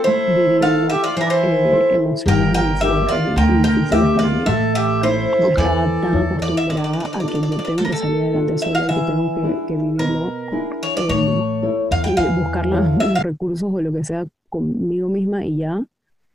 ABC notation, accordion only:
X:1
M:4/4
L:1/16
Q:1/4=109
K:Aphr
V:1 name="Accordion"
E4 A2 G F E/2 D/2 E4- E z2 | B2 B2 G2 F2 B2 B2 G2 F2 | A2 G2 E4 A6 z2 | [K:Dm] z16 |
z16 | z16 |]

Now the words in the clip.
viviendo eh, emociones muy fuertes y, difíciles para mí. estaba tan acostumbrada a que yo tengo que salir adelante sola y que tengo que, vivirlo em, y buscar los recursos o lo que sea conmigo misma y ya,